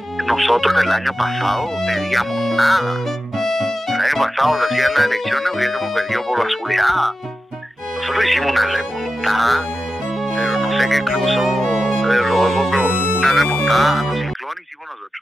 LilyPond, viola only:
\new Staff \with { instrumentName = "Viola" } { \time 2/4 \key b \dorian \tempo 4 = 109 r8 cis'8 r8 cis'8 | r8 d'8 r8 d'8 | r8 e'8 r8 d'8 | \key e \major cis'8 cis'8 cis'8 cis'8 |
b8 b8 dis'8 dis'8 | e'8 e'8 e'8 e'8 | dis'8 dis'8 dis'8 dis'8 | b'4 cis''4 |
b'4 gis'8 b'8 | cis''2 | dis''4 cis''4 | \key fis \minor cis''4 b'8 a'8 |
b'8 cis''8 d''8 b'8 | }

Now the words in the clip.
nosotros el año pasado medíamos nada. El año pasado, si hacían las elecciones, hubiésemos perdido por basureada. Nosotros hicimos una remontada pero no sé qué club eh, Rodolfo, pero una remontada a los ciclones hicimos nosotros.